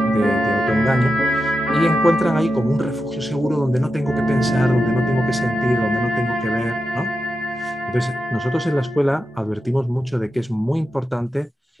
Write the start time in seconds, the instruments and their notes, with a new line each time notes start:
Already playing: grand piano D2 A3 C#4
0.21 grand piano A3 C#4, oboe F4
0.68 grand piano D2, oboe E4
1.18 grand piano A3 C#4
1.67 grand piano A3 C#4, oboe G4
2.21 grand piano A3 C#4
2.79 grand piano A3 C#4
3.43 grand piano A3 C#4
4.05 grand piano D2, oboe F4
4.16 grand piano A2
4.26 grand piano F3
4.36 grand piano A3
4.46 grand piano D4
4.57 grand piano F4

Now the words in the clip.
de, de autoengaño y encuentran ahí como un refugio seguro donde no tengo que pensar, donde no tengo que sentir, donde no tengo que ver, ¿no? Entonces, nosotros en la escuela advertimos mucho de que es muy importante,